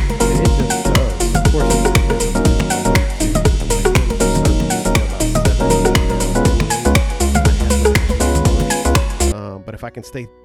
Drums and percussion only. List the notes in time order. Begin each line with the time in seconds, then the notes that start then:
0.10 closed hi-hat, high conga
0.20 open hi-hat, shaker
0.35 closed hi-hat, low conga, shaker
0.45 kick, closed hi-hat, ride, shaker
0.60 high conga, low conga
0.70 open hi-hat, shaker
0.85 closed hi-hat, shaker
0.95 finger snap, kick, closed hi-hat, ride, high conga, shaker
1.10 closed hi-hat
1.20 open hi-hat, shaker
1.35 closed hi-hat, high conga, low conga, shaker
1.45 kick, cross-stick, closed hi-hat, ride, shaker
1.60 closed hi-hat
1.70 open hi-hat, high conga, low conga, shaker
1.85 cross-stick, closed hi-hat, shaker
1.95 finger snap, kick, closed hi-hat, ride, shaker
2.10 cross-stick, closed hi-hat, high conga
2.20 open hi-hat, shaker
2.35 closed hi-hat, shaker
2.45 kick, closed hi-hat, ride, shaker
2.60 finger snap, high conga, low conga
2.70 open hi-hat, shaker
2.85 closed hi-hat, shaker
2.95 finger snap, kick, closed hi-hat, ride, high conga, shaker
3.10 closed hi-hat
3.20 open hi-hat, shaker
3.35 closed hi-hat, high conga, low conga, shaker
3.45 kick, cross-stick, closed hi-hat, ride, shaker
3.60 closed hi-hat
3.70 open hi-hat, high conga, shaker
3.85 cross-stick, closed hi-hat, shaker
3.95 finger snap, kick, closed hi-hat, ride, shaker
4.10 closed hi-hat, high conga
4.20 open hi-hat, shaker
4.35 closed hi-hat, low conga, shaker
4.45 kick, closed hi-hat, ride, shaker
4.60 high conga, low conga
4.70 open hi-hat, shaker
4.85 closed hi-hat, shaker
4.95 finger snap, kick, closed hi-hat, ride, high conga, shaker
5.10 closed hi-hat
5.20 open hi-hat, shaker
5.35 closed hi-hat, high conga, low conga, shaker
5.45 kick, cross-stick, closed hi-hat, ride, shaker
5.60 closed hi-hat
5.70 open hi-hat, high conga, low conga, shaker
5.85 cross-stick, closed hi-hat, shaker
5.95 finger snap, kick, closed hi-hat, ride, shaker
6.09 closed hi-hat, high conga
6.20 open hi-hat, shaker
6.35 closed hi-hat, shaker
6.45 kick, closed hi-hat, ride, shaker
6.60 finger snap, high conga, low conga
6.70 open hi-hat, shaker
6.85 closed hi-hat, shaker
6.95 finger snap, kick, closed hi-hat, ride, high conga, shaker
7.10 closed hi-hat
7.20 open hi-hat, shaker
7.35 closed hi-hat, high conga, low conga, shaker
7.45 kick, cross-stick, closed hi-hat, ride, shaker
7.60 closed hi-hat
7.70 open hi-hat, high conga, shaker
7.85 cross-stick, closed hi-hat, shaker
7.95 finger snap, kick, closed hi-hat, ride, shaker
8.09 closed hi-hat, high conga
8.20 open hi-hat, shaker
8.35 closed hi-hat, low conga, shaker
8.45 kick, closed hi-hat, ride, shaker
8.60 closed hi-hat, high conga, low conga
8.70 open hi-hat, shaker
8.85 closed hi-hat, shaker
8.95 finger snap, kick, closed hi-hat, ride, high conga, shaker
9.10 closed hi-hat
9.20 open hi-hat, shaker